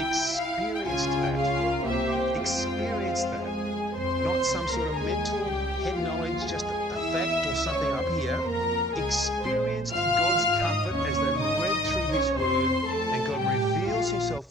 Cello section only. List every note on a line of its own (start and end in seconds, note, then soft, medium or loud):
0.00 0.85 E4 medium
0.86 1.34 F4 medium
1.35 1.85 F4 medium
1.86 2.37 G4 medium
2.38 3.44 F4 medium
3.44 3.93 G#3 medium
3.97 4.72 C4 medium
4.72 4.80 A#3 medium
4.97 5.45 G#3 medium
5.47 5.96 G3 medium
5.97 6.45 F3 medium
6.47 6.97 G#3 medium
6.99 7.71 E4 medium
7.73 7.97 C#4 medium
7.98 8.47 C4 medium
8.47 8.96 A#3 medium
8.96 9.43 G#3 medium
9.44 9.52 C4 medium
9.93 10.62 F4 loud
10.66 10.74 D#4 medium
10.91 11.38 C#4 loud
11.39 12.12 D#4 loud
12.14 12.38 C#4 medium
12.39 12.88 C4 medium
12.87 13.36 A3 medium
13.38 13.87 G3 medium
13.87 14.37 F3 medium